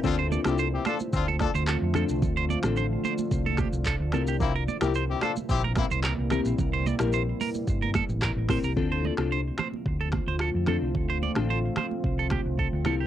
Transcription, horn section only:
\new Staff \with { instrumentName = "Horn section" } { \time 4/4 \key d \minor \tempo 4 = 110 <c' d' f'>16 r8 <c' e' g'>16 r16 <c' e' g'>16 <d' f' a'>16 r16 <c' d' f'>16 r16 <d' f' a'>16 r4 r16 | r1 | <bes c' e'>16 r8 <c' e' g'>16 r16 <c' e' g'>16 <d' f' a'>16 r16 <c' e' g'>16 r16 <bes c' e'>16 r4 r16 | r1 |
r1 | r1 | }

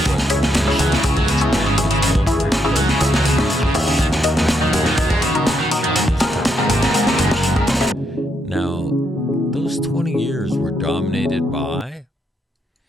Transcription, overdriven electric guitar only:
\new Staff \with { instrumentName = "Overdriven electric guitar" } { \clef bass \time 4/4 \key cis \dorian \tempo 4 = 122 cis16 r4 cis16 fis16 cis16 cis16 fis16 b,8. cis16 r16 cis16 | cis16 r4 cis16 fis16 cis16 cis16 fis16 b,8. cis16 r16 cis16 | dis16 r4 dis16 gis16 dis16 dis16 gis16 cis8. dis16 r16 dis16 | gis,16 r4 gis,16 bis,16 gis,16 gis,16 bis,16 fis,8. gis,16 r16 gis,16 |
cis16 r4 cis16 fis16 cis16 cis16 fis16 b,8. cis16 r16 cis16 | cis16 r4 cis16 fis16 cis16 cis16 fis16 b,8. cis16 r16 cis16 | }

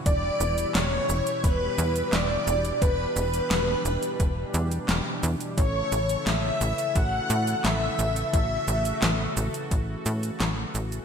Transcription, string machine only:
\new Staff \with { instrumentName = "String machine" } { \time 4/4 \key e \dorian \tempo 4 = 87 d''4 cis''4 b'4 d''4 | b'8 b'2 r4. | cis''4 e''4 fis''4 e''4 | e''4. r2 r8 | }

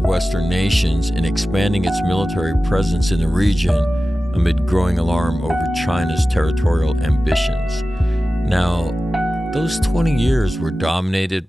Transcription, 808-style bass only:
\new Staff \with { instrumentName = "808-style bass" } { \clef bass \time 4/4 \key fis \phrygian \tempo 4 = 132 fis,,4. a,,2~ a,,8~ | a,,4. fis,,4 fis,,4 fis,,8 | b,,4. b,,2~ b,,8~ | b,,4. b,,4 b,,4 a,,8 |
fis,,4. a,,2~ a,,8~ | a,,4. fis,,4 fis,,8 r4 | }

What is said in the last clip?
Western nations in expanding its military presence in the region amid growing alarm over China's territorial ambitions. Now, those 20 years were dominated